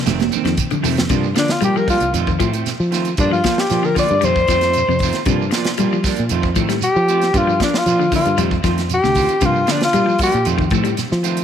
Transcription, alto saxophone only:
1.38 D4
1.52 F4
1.64 G4
1.78 A#4
1.90 F4
3.20 D4
3.33 F4
3.60 G4
3.85 A#4
3.99 D5
4.25 C5
6.84 G4
7.37 F4
7.63 D4
7.78 F4
8.16 F4
8.94 G4
9.45 F4
9.72 D4
9.85 F4
10.23 G4

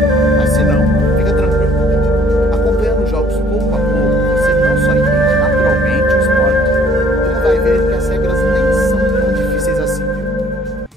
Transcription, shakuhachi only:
Already playing: D5
0.09 C5
0.99 A#4
1.88 A#4
3.70 C5
5.06 D5
5.52 C5
6.86 A#4
8.21 C5
9.12 C5

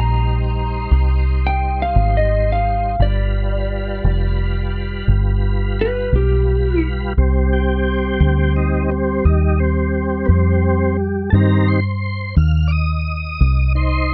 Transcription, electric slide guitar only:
Already playing: A#5
1.47 G5
1.82 F5
2.17 D#5
2.52 F5
3.02 D5
5.81 B4
6.16 G4

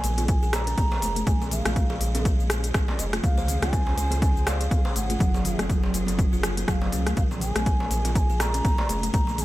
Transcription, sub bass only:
0.04 A#1
0.43 A#1
0.78 A#1
1.02 F1
1.27 A#1
1.66 A#1
2.01 A#1
2.39 A#1
2.74 A#1
2.99 F1
3.24 C#2
3.62 C#2
3.97 C#2
4.36 C#2
4.71 C#2
4.96 G#1
5.20 F#1
5.59 F#1
5.94 F#1
6.33 F#1
6.68 F#1
6.92 C#2
7.17 A#1
7.56 A#1
7.91 A#1
8.30 A#1
8.65 A#1
8.89 F1
9.14 A#1

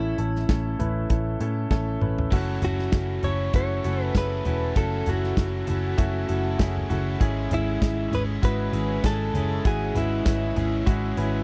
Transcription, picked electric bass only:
Already playing: A1
0.18 A1
0.49 A1
0.80 A1
1.10 A1
1.41 A2
1.71 A1
2.02 A1
2.32 F#1
2.62 F#1
2.93 F#1
3.23 F#1
3.54 F#1
3.85 F#1
4.15 F#1
4.46 E1
4.76 F#1
5.07 F#1
5.37 F#1
5.68 F#1
5.99 F#1
6.30 F#1
6.60 F#1
6.91 F#1
7.21 G#1
7.51 G#1
7.82 G#1
8.12 G#1
8.43 G#1
8.73 G#1
9.04 G#1
9.34 F#1
9.65 G#1
9.95 G#1
10.26 G#1
10.56 G#1
10.87 G#1
11.17 G#1

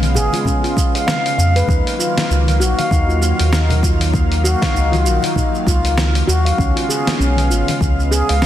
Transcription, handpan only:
0.15 G#4
0.33 F4
0.46 C#4
0.64 F4
0.95 F5
1.07 F5
1.38 F5
1.56 B4
1.68 D#4
1.99 F4
2.60 F#4
2.78 F5
2.91 D#4
3.09 F4
3.21 F#4
3.53 D#4
3.83 F4
4.44 F#4
4.62 F5
4.74 D#4
4.92 F4
5.05 F#4
5.36 D#4
5.67 F4
6.28 F#4
6.45 F5
6.58 C#4
6.76 F4
6.89 G#4
7.19 C#4
7.50 F4
8.11 G#4
8.29 F5
8.42 C#4

